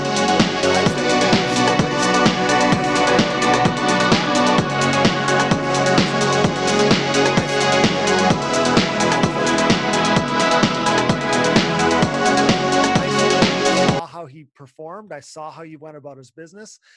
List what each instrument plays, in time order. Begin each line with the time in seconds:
Already playing: string section C#3 G#3 F#4
0.05 detuned saw bass F#1, supersaw synth G#3 C#4 F#4 C#5 F#5, open hi-hat
0.16 open hi-hat, shaker
0.28 detuned saw bass F#1, supersaw synth G#3 C#4 F#4 C#5 F#5, closed hi-hat, shaker
0.40 detuned saw bass F#1, supersaw synth G#3 C#4 F#4 C#5 G#5, kick, snare, closed hi-hat, shaker
0.63 detuned saw bass F#2, supersaw synth G#3 C#4 F#4 C#5 F#5, open hi-hat, shaker
0.75 closed hi-hat, shaker
0.86 detuned saw bass B1, string section D3 B3, supersaw synth B3 D4 F#4 D5 F#5, kick, closed hi-hat, shaker
0.98 open hi-hat
1.09 open hi-hat, shaker
1.21 detuned saw bass B1, supersaw synth B3 D4 F#4 D5 G#5, closed hi-hat, shaker
1.33 detuned saw bass B1, supersaw synth B3 D4 F#4 D5 F#5, kick, snare, closed hi-hat, shaker
1.56 detuned saw bass B1, supersaw synth B3 D4 F#4 D5 A5, open hi-hat, shaker
1.68 cross-stick, closed hi-hat, shaker
1.79 detuned saw bass B1, supersaw synth B3 D4 F#4 D5 F#5, kick, closed hi-hat, shaker
1.91 detuned saw bass B1, supersaw synth B3 D4 F#4 D5 A5
2.02 open hi-hat, shaker
2.14 detuned saw bass B1, supersaw synth B3 D4 F#4 D5 F#5, closed hi-hat, shaker
2.26 detuned saw bass B1, supersaw synth B3 D4 F#4 D5 G#5, kick, snare, closed hi-hat, shaker
2.49 detuned saw bass B1, supersaw synth B3 D4 F#4 D5 A5, open hi-hat, shaker
2.61 closed hi-hat, shaker
2.72 detuned saw bass B1, supersaw synth B3 D4 F#4 D5 F#5, kick, closed hi-hat, shaker
2.84 open hi-hat
2.95 snare, open hi-hat, shaker
3.07 detuned saw bass B1, supersaw synth B3 D4 F#4 D5 G#5, closed hi-hat, shaker
3.19 detuned saw bass B1, supersaw synth B3 D4 F#4 D5 F#5, kick, snare, closed hi-hat, shaker
3.30 closed hi-hat
3.42 detuned saw bass B1, supersaw synth B3 D4 F#4 D5 A5, open hi-hat, shaker
3.54 cross-stick, closed hi-hat, shaker
3.65 detuned saw bass B1, supersaw synth B3 D4 F#4 D5 F#5, kick, closed hi-hat, shaker
3.77 detuned saw bass B1, supersaw synth B3 D4 F#4 D5 A5, open hi-hat
3.88 open hi-hat, shaker
4.00 detuned saw bass B1, supersaw synth B3 D4 F#4 D5 F#5, closed hi-hat, shaker
4.12 detuned saw bass B1, supersaw synth B3 D4 F#4 D5 G#5, kick, snare, closed hi-hat, shaker
4.35 detuned saw bass B1, supersaw synth B3 D4 F#4 D5 A5, open hi-hat, shaker
4.47 closed hi-hat, shaker
4.58 detuned saw bass F#1, string section C#3 G#3, supersaw synth G#3 C#4 F#4 C#5 F#5, kick, closed hi-hat, shaker
4.70 open hi-hat
4.81 open hi-hat, shaker
4.93 detuned saw bass F#1, supersaw synth G#3 C#4 F#4 C#5 G#5, closed hi-hat, shaker
5.05 detuned saw bass F#1, supersaw synth G#3 C#4 F#4 C#5 F#5, kick, snare, closed hi-hat, shaker
5.28 detuned saw bass F#1, supersaw synth G#3 C#4 F#4 C#5 F#5, open hi-hat, shaker
5.40 cross-stick, closed hi-hat, shaker
5.51 detuned saw bass F#1, supersaw synth G#3 C#4 F#4 C#5 F#5, kick, closed hi-hat, shaker
5.63 detuned saw bass F#1, supersaw synth G#3 C#4 F#4 C#5 F#5
5.74 open hi-hat, shaker
5.86 detuned saw bass F#1, supersaw synth G#3 C#4 F#4 C#5 F#5, closed hi-hat, shaker
5.98 detuned saw bass F#1, supersaw synth G#3 C#4 F#4 C#5 G#5, kick, snare, closed hi-hat, shaker
6.21 detuned saw bass F#1, supersaw synth G#3 C#4 F#4 C#5 F#5, open hi-hat, shaker
6.33 closed hi-hat, shaker
6.44 detuned saw bass F#1, supersaw synth G#3 C#4 F#4 C#5 F#5, string section G#4, kick, closed hi-hat, shaker
6.56 open hi-hat
6.67 snare, open hi-hat, shaker
6.79 detuned saw bass F#1, supersaw synth G#3 C#4 F#4 C#5 G#5, closed hi-hat, shaker
6.91 detuned saw bass F#1, supersaw synth G#3 C#4 F#4 C#5 F#5, kick, snare, closed hi-hat, shaker
7.14 detuned saw bass F#1, supersaw synth G#3 C#4 F#4 C#5 F#5, open hi-hat, shaker
7.26 cross-stick, closed hi-hat, shaker
7.37 detuned saw bass F#1, supersaw synth G#3 C#4 F#4 C#5 F#5, kick, closed hi-hat, shaker
7.49 detuned saw bass F#1, supersaw synth G#3 C#4 F#4 C#5 F#5, open hi-hat
7.60 open hi-hat, shaker
7.72 detuned saw bass F#1, supersaw synth G#3 C#4 F#4 C#5 F#5, closed hi-hat, shaker
7.84 detuned saw bass F#2, supersaw synth G#3 C#4 F#4 C#5 G#5, kick, snare, closed hi-hat, shaker
8.07 detuned saw bass F#2, supersaw synth G#3 C#4 F#4 C#5 F#5, open hi-hat, shaker
8.19 closed hi-hat, shaker
8.30 detuned saw bass E1, string section B2 E4, supersaw synth G#3 B3 E4 B4 E5, kick, closed hi-hat, shaker
8.42 open hi-hat
8.53 open hi-hat, shaker
8.65 detuned saw bass E1, supersaw synth G#3 B3 E4 B4 F#5, closed hi-hat, shaker
8.77 detuned saw bass E1, supersaw synth G#3 B3 E4 B4 E5, kick, snare, closed hi-hat, shaker
9.00 detuned saw bass E1, supersaw synth G#3 B3 E4 B4 G#5, open hi-hat, shaker
9.12 cross-stick, closed hi-hat, shaker
9.23 detuned saw bass E1, supersaw synth G#3 B3 E4 B4 E5, kick, closed hi-hat, shaker
9.35 detuned saw bass E1, supersaw synth G#3 B3 E4 B4 G#5
9.47 open hi-hat, shaker
9.58 detuned saw bass E1, supersaw synth G#3 B3 E4 B4 E5, closed hi-hat, shaker
9.70 detuned saw bass E1, supersaw synth G#3 B3 E4 B4 F#5, kick, snare, closed hi-hat, shaker
9.93 detuned saw bass E1, supersaw synth G#3 B3 E4 B4 G#5, open hi-hat, shaker
10.05 closed hi-hat, shaker
10.16 detuned saw bass E1, supersaw synth G#3 B3 E4 B4 E5, kick, closed hi-hat, shaker
10.28 open hi-hat
10.40 snare, open hi-hat, shaker
10.51 detuned saw bass E1, supersaw synth G#3 B3 E4 B4 F#5, closed hi-hat, shaker
10.63 detuned saw bass E1, supersaw synth G#3 B3 E4 B4 E5, kick, snare, closed hi-hat, shaker
10.75 closed hi-hat
10.86 detuned saw bass E1, supersaw synth G#3 B3 E4 B4 G#5, open hi-hat, shaker
10.98 cross-stick, closed hi-hat, shaker
11.09 detuned saw bass E1, supersaw synth G#3 B3 E4 B4 E5, kick, closed hi-hat, shaker
11.21 detuned saw bass E1, supersaw synth G#3 B3 E4 B4 G#5, open hi-hat
11.33 open hi-hat, shaker
11.44 detuned saw bass E1, supersaw synth G#3 B3 E4 B4 F#5, closed hi-hat, shaker
11.56 detuned saw bass E2, supersaw synth G#3 B3 E4 B4 G#5, kick, snare, closed hi-hat, shaker
11.79 detuned saw bass E2, supersaw synth G#3 B3 E4 B4 F#5, open hi-hat, shaker
11.91 detuned saw bass E2, supersaw synth G#3 B3 E4 B4 F#5, closed hi-hat, shaker
12.02 detuned saw bass F#1, string section C#3 F#4, supersaw synth G#3 C#4 F#4 C#5 F#5, kick, closed hi-hat, ride, shaker
12.14 open hi-hat
12.26 open hi-hat, shaker
12.37 detuned saw bass F#1, supersaw synth G#3 C#4 F#4 C#5 G#5, closed hi-hat, shaker
12.49 detuned saw bass F#1, supersaw synth G#3 C#4 F#4 C#5 F#5, kick, snare, closed hi-hat, ride, shaker
12.72 detuned saw bass F#1, supersaw synth G#3 C#4 F#4 C#5 F#5, open hi-hat, shaker
12.84 cross-stick, closed hi-hat, shaker
12.95 detuned saw bass F#1, supersaw synth G#3 C#4 F#4 C#5 F#5, kick, closed hi-hat, ride, shaker
13.07 detuned saw bass F#1, supersaw synth G#3 C#4 F#4 C#5 F#5
13.19 open hi-hat, shaker
13.30 detuned saw bass F#1, supersaw synth G#3 C#4 F#4 C#5 F#5, closed hi-hat, shaker
13.42 detuned saw bass F#1, supersaw synth G#3 C#4 F#4 C#5 G#5, kick, snare, closed hi-hat, ride, shaker
13.65 detuned saw bass F#1, supersaw synth G#3 C#4 F#4 C#5 F#5, open hi-hat, shaker
13.77 closed hi-hat, shaker
13.88 detuned saw bass F#1, supersaw synth G#3 C#4 F#4 C#5 F#5, string section G#4, kick, closed hi-hat, ride, shaker